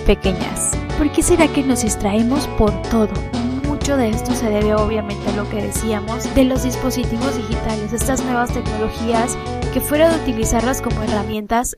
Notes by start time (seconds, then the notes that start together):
Already playing: D2 A3 D4 F#4 A4 F#5 D6
0.24 D2 F#3 A3 F#4, kick, closed hi-hat
0.33 snare
0.40 E3 A3 C#4 D4 E4 F#4 A4, snare, closed hi-hat
0.72 F#2 F#3 D4 F#4, kick, closed hi-hat
0.88 D3 F#3 A3 C#4 F#4 A4, kick, closed hi-hat
1.21 E2 E3 E4, closed hi-hat
1.31 snare
1.38 D2 F#3 A3 D4 F#4 A4, snare, closed hi-hat
1.55 snare
1.69 F1 B3, open hi-hat
1.86 F#1 A3 C#4 F#4 A4 C#6, kick, closed hi-hat
2.18 A1 A3, closed hi-hat
2.28 snare
2.34 G#3 C#4 F#4 B4, snare, closed hi-hat
2.40 A3
2.67 G#1 E4, kick, closed hi-hat
2.83 A3 C#4 F#4 A4, closed hi-hat
3.15 F#1, kick, closed hi-hat
3.32 E1 G#4 E5, snare, closed hi-hat
3.49 snare
3.64 E1 A3 E4 C#5, kick, closed hi-hat
3.81 F1 B3 C#4 F4 G#4 B4 F5 C#6, kick, closed hi-hat
4.12 G#1 B3, kick, closed hi-hat
4.29 G#1 B3 C#4 F4 G#4, snare, closed hi-hat
4.61 F2 F4, kick, closed hi-hat
4.77 B3 C#4 F4 G#4, kick, closed hi-hat
5.10 C#2, closed hi-hat
5.19 snare
5.26 B1 B3 C#4 F4 G#4, snare, closed hi-hat
5.43 snare
5.58 F1 C#4, open hi-hat
5.74 F#1 F#3 A3 C#4 F#4 A4 F#5, kick, closed hi-hat, tambourine
6.07 C#2 A3 A4, closed hi-hat
6.23 F#3 A3 C#4 F#4 A4, snare, closed hi-hat, tambourine
6.56 B1 B3 E4 B4, kick, closed hi-hat
6.72 A3 C#4 F#4 A4, closed hi-hat, tambourine
7.03 A1, kick, closed hi-hat
7.14 snare
7.20 F#1 A3 C#4 F#4 G#4 A4, snare, closed hi-hat, tambourine
7.52 D2 A3 D4 F#4 A4 F#5 D6, kick, closed hi-hat
7.69 closed hi-hat, tambourine
8.01 D2 F#3 A3 F#4, kick, closed hi-hat
8.17 E3 A3 C#4 D4 E4 F#4 A4, snare, closed hi-hat, tambourine
8.48 F#2 F#3 D4 F#4, kick, closed hi-hat
8.65 D3 F#3 A3 C#4 F#4 A4, kick, closed hi-hat, tambourine
8.96 E2 E3 E4, closed hi-hat
9.07 snare
9.13 D2 F#3 A3 D4 F#4 A4, snare, closed hi-hat, tambourine
9.30 snare
9.45 F1 B3, closed hi-hat
9.62 F#1 A3 C#4 F#4 A4 C#6, kick, closed hi-hat, tambourine
9.94 A1 A3, closed hi-hat
10.03 snare
10.10 A3 C#4 F#4 A4, snare, closed hi-hat, tambourine
10.42 G#1 E4, kick, closed hi-hat
10.59 A3 C#4 F#4 G#4, closed hi-hat, tambourine
10.67 A4
10.90 F#1, kick, closed hi-hat
11.00 snare
11.07 E1 A3 C#4 F#4 A4, snare, closed hi-hat, tambourine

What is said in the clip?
pequeñas. ¿Por qué será que nos distraemos por todo? Mucho de esto se debe obviamente a lo que decíamos de los dispositivos digitales, estas nuevas tecnologías que fuera de utilizarlas como herramientas,